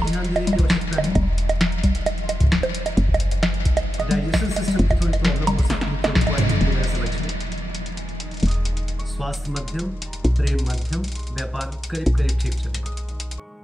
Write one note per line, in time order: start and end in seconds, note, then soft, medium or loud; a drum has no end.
0.00 1.13 E1 medium
0.00 high bongo medium
0.07 closed hi-hat medium
0.13 closed hi-hat soft
0.24 closed hi-hat soft
0.36 closed hi-hat soft
0.36 high bongo medium
0.47 closed hi-hat medium
0.47 low conga medium
0.53 high bongo soft
0.58 kick loud
0.58 closed hi-hat soft
0.70 snare loud
0.70 closed hi-hat soft
0.81 closed hi-hat soft
0.93 closed hi-hat medium
0.98 high bongo medium
1.04 closed hi-hat soft
1.04 low conga soft
1.08 low conga soft
1.11 closed hi-hat soft
1.11 high bongo medium
1.11 low conga soft
1.15 2.95 E1 medium
1.15 kick loud
1.15 low conga medium
1.19 low conga medium
1.23 low conga medium
1.38 closed hi-hat medium
1.49 closed hi-hat soft
1.49 high bongo medium
1.61 snare loud
1.61 closed hi-hat medium
1.72 closed hi-hat soft
1.83 kick loud
1.83 closed hi-hat medium
1.83 low conga medium
1.95 closed hi-hat soft
2.06 closed hi-hat soft
2.06 high bongo medium
2.18 closed hi-hat soft
2.29 closed hi-hat medium
2.29 high bongo medium
2.40 kick loud
2.40 closed hi-hat soft
2.43 kick medium
2.46 kick medium
2.49 kick medium
2.49 snare loud
2.49 closed hi-hat soft
2.57 kick soft
2.60 kick soft
2.60 closed hi-hat soft
2.60 high bongo medium
2.75 closed hi-hat medium
2.86 closed hi-hat soft
2.86 high bongo soft
2.97 4.77 F#1 medium
2.97 closed hi-hat medium
3.09 kick medium
3.14 closed hi-hat soft
3.14 high bongo medium
3.20 closed hi-hat medium
3.31 closed hi-hat soft
3.43 snare loud
3.43 closed hi-hat medium
3.43 high bongo medium
3.54 closed hi-hat soft
3.65 kick loud
3.65 closed hi-hat medium
3.77 closed hi-hat medium
3.77 high bongo medium
3.94 closed hi-hat soft
4.00 closed hi-hat soft
4.00 high bongo medium
4.11 closed hi-hat medium
4.11 low conga loud
4.33 kick loud
4.33 snare loud
4.33 closed hi-hat medium
4.33 high bongo medium
4.45 closed hi-hat soft
4.56 closed hi-hat medium
4.56 high bongo medium
4.68 closed hi-hat medium
4.68 low conga medium
4.79 6.59 F#1 medium
4.79 closed hi-hat medium
4.90 kick loud
4.90 closed hi-hat soft
4.90 high bongo medium
5.02 closed hi-hat medium
5.13 closed hi-hat medium
5.13 high bongo medium
5.25 snare loud
5.25 closed hi-hat medium
5.36 closed hi-hat soft
5.47 closed hi-hat medium
5.47 high bongo medium
5.47 low conga medium
5.58 kick loud
5.58 closed hi-hat medium
5.70 snare medium
5.70 closed hi-hat soft
5.81 snare medium
5.81 closed hi-hat soft
6.04 snare medium
6.04 closed hi-hat medium
6.04 high bongo medium
6.15 kick loud
6.15 snare loud
6.15 mid tom medium
6.21 closed hi-hat medium
6.27 high bongo medium
6.38 closed hi-hat medium
6.38 mid tom medium
6.42 mid tom medium
6.46 closed hi-hat medium
6.46 mid tom medium
6.49 mid tom medium
6.61 8.40 E1 medium
6.61 closed hi-hat soft
6.72 closed hi-hat soft
6.84 closed hi-hat medium
6.95 closed hi-hat medium
7.06 closed hi-hat soft
7.12 closed hi-hat soft
7.18 closed hi-hat soft
7.23 closed hi-hat soft
7.29 closed hi-hat medium
7.40 closed hi-hat soft
7.52 closed hi-hat soft
7.58 closed hi-hat soft
7.75 closed hi-hat medium
7.86 closed hi-hat soft
7.97 closed hi-hat soft
8.09 closed hi-hat soft
8.20 closed hi-hat medium
8.31 closed hi-hat soft
8.34 closed hi-hat soft
8.37 closed hi-hat soft
8.40 10.22 E1 medium
8.40 closed hi-hat soft
8.43 closed hi-hat medium
8.46 closed hi-hat soft
8.48 closed hi-hat soft
8.51 closed hi-hat soft
8.54 closed hi-hat soft
8.65 closed hi-hat medium
8.77 closed hi-hat soft
8.88 closed hi-hat medium
8.99 closed hi-hat soft
9.34 closed hi-hat soft
9.45 closed hi-hat soft
9.56 closed hi-hat medium
9.68 closed hi-hat medium
9.79 closed hi-hat soft
10.02 closed hi-hat medium
10.13 closed hi-hat medium
10.24 12.04 B1 medium
10.24 closed hi-hat soft
10.36 closed hi-hat soft
10.47 closed hi-hat medium
10.59 closed hi-hat soft
10.66 closed hi-hat soft
10.70 closed hi-hat soft
10.74 closed hi-hat soft
10.78 closed hi-hat soft
10.81 closed hi-hat soft
10.85 closed hi-hat soft
10.89 closed hi-hat soft
10.93 closed hi-hat medium
11.04 closed hi-hat soft
11.08 closed hi-hat soft
11.12 closed hi-hat soft
11.15 closed hi-hat soft
11.19 closed hi-hat soft
11.23 closed hi-hat soft
11.27 closed hi-hat soft
11.38 closed hi-hat medium
11.61 closed hi-hat soft
11.72 closed hi-hat soft
11.84 closed hi-hat medium
11.95 closed hi-hat medium
12.06 13.40 B1 medium
12.06 closed hi-hat soft
12.18 closed hi-hat soft
12.29 closed hi-hat medium
12.40 closed hi-hat soft
12.46 closed hi-hat soft
12.52 closed hi-hat soft
12.57 closed hi-hat soft
12.63 closed hi-hat soft
12.74 closed hi-hat medium
12.86 closed hi-hat soft
12.97 closed hi-hat soft
13.09 closed hi-hat soft
13.20 closed hi-hat medium
13.31 closed hi-hat soft